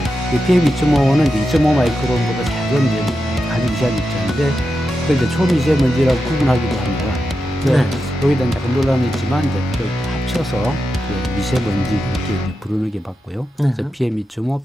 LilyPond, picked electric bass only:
\new Staff \with { instrumentName = "Picked electric bass" } { \clef bass \time 4/4 \key b \major \tempo 4 = 99 b,,8 b,,8 b,,8 b,,8 b,,8 dis,8 b,,8 ais,,8 | a,,8 a,,8 e,,8 a,,8 a,,8 a,,8 dis,8 e,,8 | e,,8 e,,8 e,,8 e,,8 b,,8 dis,8 b,,8 e,,8 | fis,,8 fis,,8 fis,,4 fis,,8 fis,,8 fis,,4 |
b,,8 b,,8 b,,4 b,,8 b,,8 eis,,4 | fis,,8 r2. r8 | }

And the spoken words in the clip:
이 PM2.5는 이제 2.5 마이크론보다 작은 이제 아주 미세한 입자인데 이걸 이제 초미세먼지라고 구분하기도 합니다. 그래서 네. 여기다 약간 논란은 있지만 이제 이걸 합쳐서 이제 미세먼지 이렇게 이제 부르는 게 맞고요. 그래서 네. PM2.5,